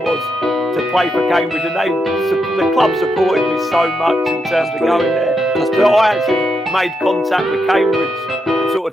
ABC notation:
X:1
M:4/4
L:1/8
Q:1/4=164
K:Em
V:1 name="Clean electric guitar"
[B^d]2 [FB]2 [Bd] [df]2 [df] | [Be]2 z [GB]2 [GB] [GB] [FA]- | [FA] [GB] [B^d]2 [df]3 [fa] | [eg]2 z [ce]2 [ce] [Be] [B^d]- |
[B^d] [ce] [df]2 [fa]3 z | [GB]3 [B^d]2 [ce] [Bd]2 |]
V:2 name="Upright piano"
z2 [^DFB] z3 [DFB] z | z2 [EGB] z3 [EGB] z | z2 [^DFB] z3 [DFB] z | z2 [EGB] z3 [EGB] z |
z2 [^DFB] z3 [DFB] z | z2 [EGB] z3 [EGB] z |]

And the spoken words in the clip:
was to play for Cambridge, and they the club supported me so much in terms That's of brilliant. going there. That's So brilliant. I actually made contact with Cambridge and sort